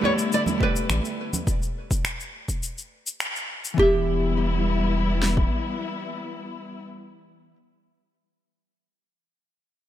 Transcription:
0.00 1.45 D3 medium
0.00 1.45 G3 medium
0.00 1.43 A3 medium
0.00 0.56 A3 medium
0.00 1.45 B3 medium
0.00 1.45 E4 medium
0.00 0.57 G4 medium
0.00 0.57 B4 medium
0.00 high conga medium
0.04 0.12 C#5 medium
0.04 0.58 D5 loud
0.19 shaker medium
0.32 0.42 D5 loud
0.32 shaker medium
0.46 high conga loud
0.46 shaker soft
0.58 1.44 A3 medium
0.58 1.45 G4 medium
0.58 1.46 B4 medium
0.58 kick loud
0.63 1.47 D5 medium
0.76 shaker medium
0.89 1.00 A1 loud
0.89 finger snap loud
0.89 high conga medium
0.89 shaker medium
1.05 shaker soft
1.33 high conga medium
1.33 shaker medium
1.47 kick loud
1.47 shaker medium
1.62 shaker soft
1.91 kick loud
1.91 shaker medium
2.05 finger snap loud
2.05 shaker medium
2.20 shaker soft
2.48 kick medium
2.48 shaker medium
2.63 shaker medium
2.78 shaker soft
3.07 shaker medium
3.20 finger snap loud
3.20 shaker medium
3.36 shaker soft
3.65 shaker medium
3.74 7.53 E3 medium
3.74 6.85 G3 medium
3.74 7.54 B3 medium
3.74 6.85 B3 medium
3.74 6.85 E4 medium
3.78 5.47 E1 medium
3.78 7.56 G4 medium
3.78 kick loud
3.82 7.57 E5 loud
5.22 snare medium
5.37 kick medium

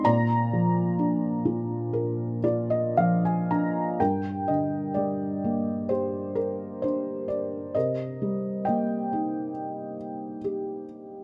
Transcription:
0.04 3.96 A#2 medium
0.04 2.42 D5 medium
0.04 2.92 A#5 loud
0.53 2.39 F3 medium
0.99 2.93 D4 medium
1.45 2.42 F4 medium
1.93 3.96 A#4 medium
2.44 3.96 F4 medium
2.44 2.68 D5 medium
2.70 2.95 D#5 medium
2.97 3.97 F3 medium
2.97 3.22 F5 medium
3.25 3.49 G#5 medium
3.51 3.98 D4 medium
3.51 3.96 A#5 medium
4.00 7.72 G2 soft
4.00 5.85 A#4 medium
4.00 4.49 G5 medium
4.48 6.33 D3 soft
4.48 4.92 D#5 medium
4.94 6.79 G3 soft
4.94 5.91 D5 medium
5.44 7.26 A#3 soft
5.89 7.72 G4 medium
5.89 6.37 C5 medium
6.35 6.84 A#4 medium
6.82 7.73 D4 soft
6.82 7.26 C5 medium
7.28 7.76 D5 medium
7.75 11.24 C3 medium
7.75 9.51 A#4 medium
7.75 8.65 D#5 medium
8.22 9.95 G3 soft
8.65 10.40 A#3 medium
8.65 10.39 D#5 soft
8.65 10.38 G5 medium
9.13 10.83 D#4 medium
10.44 11.24 G4 medium

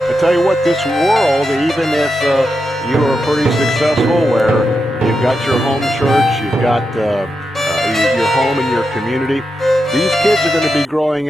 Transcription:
0.00 2.94 G2 medium
0.00 2.94 D3 medium
0.00 0.66 C5 medium
0.65 0.79 E5 medium
0.78 0.90 F5 medium
0.90 1.17 G5 loud
1.16 1.41 F5 loud
1.43 1.54 E5 medium
1.69 1.74 D5 medium
1.82 1.96 F5 medium
1.94 2.22 E5 medium
2.21 2.32 D5 medium
2.34 2.48 C5 medium
2.47 2.96 A#4 medium
2.94 7.03 G2 medium
2.94 7.04 D3 medium
2.94 3.25 A#4 medium
2.94 frame drum medium
3.23 3.48 D5 medium
3.45 frame drum medium
3.50 3.77 E5 medium
3.76 3.99 D5 medium
3.97 4.72 C5 medium
3.97 frame drum medium
4.48 frame drum medium
5.01 5.32 A#4 medium
5.01 frame drum medium
5.30 5.79 D5 medium
5.51 frame drum medium
5.82 5.92 F5 medium
6.02 6.51 G5 medium
6.02 frame drum medium
6.28 frame drum soft
6.53 frame drum medium
6.78 frame drum soft
7.05 10.85 G2 medium
7.05 10.85 D3 medium
7.55 7.80 D5 loud
7.78 7.92 F5 loud
7.92 8.05 E5 loud
8.04 8.15 C5 loud
8.16 8.43 A#4 loud
8.41 8.53 A4 medium
8.53 8.77 A#4 medium
8.75 8.85 C5 medium
8.84 8.93 A#4 medium
8.92 9.02 A4 medium
9.00 9.08 A#4 medium
9.59 9.82 C5 loud
9.87 10.14 D5 loud
10.13 10.38 F5 loud
10.37 10.63 E5 loud
10.61 10.85 D5 medium

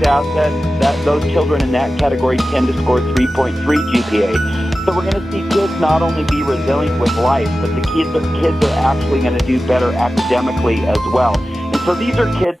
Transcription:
0.00 0.24 E4 medium
0.00 0.13 A4 medium
0.00 0.10 E6 medium
0.04 0.60 E2 loud
0.04 3.13 D#3 medium
0.04 3.13 G#3 medium
0.04 0.43 B3 medium
0.04 3.13 B3 medium
0.04 3.13 D#4 medium
0.04 3.13 G#4 medium
0.04 2.46 B5 medium
0.04 kick loud
0.04 ride medium
0.24 0.62 D#4 medium
0.44 0.82 B3 medium
0.63 1.19 E2 medium
0.63 1.01 D#4 medium
0.82 1.40 B3 medium
0.82 snare loud
0.82 ride medium
0.82 tambourine medium
1.02 1.79 D#4 medium
1.21 1.96 E2 loud
1.21 2.76 G#4 medium
1.41 1.60 B3 medium
1.60 1.99 B3 medium
1.60 kick loud
1.60 ride medium
1.80 2.18 D#4 medium
1.99 2.37 E2 loud
1.99 2.37 B3 medium
1.99 kick loud
2.19 2.57 D#4 medium
2.38 2.76 D#2 medium
2.38 2.96 B3 medium
2.38 3.13 D#6 loud
2.38 snare loud
2.38 ride medium
2.38 tambourine medium
2.58 3.24 D#4 medium
2.77 3.15 D#2 loud
2.77 3.24 G#4 medium
2.97 3.24 B3 medium
3.17 4.29 E2 loud
3.17 6.25 A3 medium
3.17 6.25 C4 medium
3.17 6.25 E4 medium
3.17 3.68 F#6 loud
3.17 kick loud
3.17 ride medium
3.36 3.75 E4 medium
3.56 3.94 C4 medium
3.69 3.76 F#6 medium
3.75 4.14 E4 medium
3.75 4.36 E6 loud
3.94 4.52 C4 medium
3.94 snare loud
3.94 ride medium
3.94 tambourine medium
4.14 4.91 E4 medium
4.34 4.71 D#2 loud
4.34 5.88 A4 medium
4.34 4.75 F#6 loud
4.53 5.10 C4 medium
4.72 5.85 E2 loud
4.72 5.52 E6 loud
4.72 kick loud
4.72 ride medium
4.92 5.31 E4 medium
5.12 5.49 C4 medium
5.12 kick medium
5.31 5.70 E4 medium
5.51 6.08 C4 medium
5.51 6.30 E6 loud
5.51 snare loud
5.51 ride medium
5.51 tambourine medium
5.70 6.47 E4 medium
5.89 6.26 D#2 medium
5.89 6.36 A4 medium
6.09 6.28 C4 medium
6.28 6.84 E2 loud
6.28 9.37 D#3 medium
6.28 9.37 G#3 medium
6.28 6.66 B3 medium
6.28 9.37 B3 medium
6.28 9.37 D#4 medium
6.28 9.37 G#4 medium
6.28 7.08 E6 loud
6.28 kick loud
6.28 ride medium
6.48 6.86 D#4 medium
6.67 7.06 B3 medium
6.87 7.42 E2 medium
6.87 7.25 D#4 medium
7.06 7.64 B3 medium
7.06 7.88 E6 medium
7.06 snare loud
7.06 ride medium
7.06 tambourine medium
7.26 8.03 D#4 medium
7.45 8.19 E2 loud
7.45 9.00 G#4 medium
7.65 7.83 B3 medium
7.84 8.22 B3 medium
7.84 8.98 D#6 medium
7.84 kick loud
7.84 ride medium
8.04 8.42 D#4 medium
8.23 8.60 E2 loud
8.23 8.61 B3 medium
8.43 8.80 D#4 medium
8.62 8.99 D#2 loud
8.62 9.20 B3 medium
8.62 snare loud
8.62 ride medium
8.62 tambourine medium
8.82 9.48 D#4 medium
9.01 9.38 D#2 medium
9.01 9.48 G#4 medium
9.21 9.40 B3 medium
9.39 10.53 E2 loud
9.39 12.45 A3 medium
9.39 12.45 C4 medium
9.39 9.78 C4 medium
9.39 12.45 E4 medium
9.39 kick loud
9.39 ride medium
9.60 9.98 E4 medium
9.79 10.17 C4 medium
9.99 10.36 E4 medium
10.17 10.75 C4 medium
10.17 10.99 A5 medium
10.17 snare loud
10.17 ride medium
10.17 tambourine medium
10.37 11.14 E4 medium
10.56 10.94 D#2 medium
10.56 12.12 A4 medium
10.77 10.95 C4 medium
10.95 12.08 E2 loud
10.95 11.34 C4 medium
10.95 11.77 C6 loud
10.95 kick loud
10.95 ride medium
11.16 11.53 E4 medium
11.34 11.73 C4 medium
11.34 kick loud
11.54 11.92 E4 medium
11.73 12.31 C4 medium
11.73 12.45 E6 loud
11.73 snare loud
11.73 ride medium
11.73 tambourine medium
11.94 12.45 E4 medium
12.13 12.45 A1 medium
12.13 12.45 A4 medium
12.32 12.45 C4 medium

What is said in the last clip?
assets, that those children in that category tend to score 3.3 GPA. So we're going to see kids not only be resilient with life, but the kids kids are actually going to do better academically as well. And so these are kids